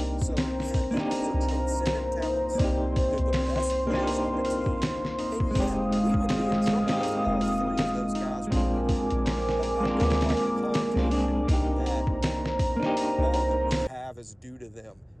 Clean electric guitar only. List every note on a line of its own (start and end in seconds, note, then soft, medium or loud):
0.00 0.88 A#3 medium
0.00 0.90 D4 medium
0.00 0.91 D#4 medium
0.00 0.93 G4 medium
0.91 2.53 A#3 medium
0.91 2.55 D4 medium
0.97 2.56 D#4 medium
0.97 2.58 G4 medium
2.55 3.85 A#3 medium
2.55 3.86 D5 medium
2.61 3.88 D#4 medium
2.61 3.89 G4 medium
3.87 5.49 A#3 medium
3.87 5.51 D4 medium
3.93 5.53 D#4 medium
3.93 5.54 G4 loud
5.51 6.81 G#3 medium
5.51 6.82 C4 medium
5.57 6.84 D#4 medium
5.57 6.85 G4 medium
6.84 8.46 G#3 medium
6.84 8.47 C4 medium
6.89 8.49 D#4 medium
6.89 8.50 G4 loud
8.47 9.77 G#3 medium
8.47 9.78 C4 medium
8.53 9.80 D4 medium
8.53 9.81 F4 medium
9.80 10.89 G#3 medium
9.80 10.91 C4 medium
9.86 10.92 D4 medium
9.86 10.94 F4 medium
10.94 11.06 G#3 medium
10.94 11.07 C4 medium
10.94 11.08 D4 medium
10.98 11.09 F4 medium
11.09 11.44 G#3 medium
11.09 11.44 C4 medium
11.09 11.45 D4 medium
11.14 11.46 G#4 medium
11.44 12.74 A#3 medium
11.44 12.75 D4 medium
11.50 12.77 D#4 medium
11.50 12.78 G4 medium
12.76 13.87 A#3 medium
12.76 13.87 D4 medium
12.82 13.87 D#4 medium
12.82 13.87 G4 loud